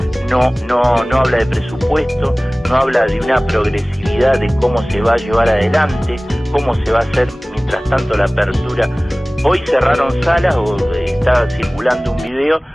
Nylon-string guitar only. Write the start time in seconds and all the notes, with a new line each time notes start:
Already playing: A4
0.15 C#5
0.71 B4
0.98 A4
1.82 B4
2.38 D5
2.95 B4
3.23 G4
4.06 G#4
4.62 B4
4.91 A4
6.31 A4
6.87 C#5
7.44 A4
7.72 F#4
8.56 A4
9.12 C#5
9.68 B4
10.24 A4
10.80 B4
11.37 D5
11.93 E5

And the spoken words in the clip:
no, no, no habla de presupuesto, no habla de una progresividad de cómo se va a llevar adelante, cómo se va a hacer mientras tanto la apertura Hoy cerraron salas, o eh, está circulando un video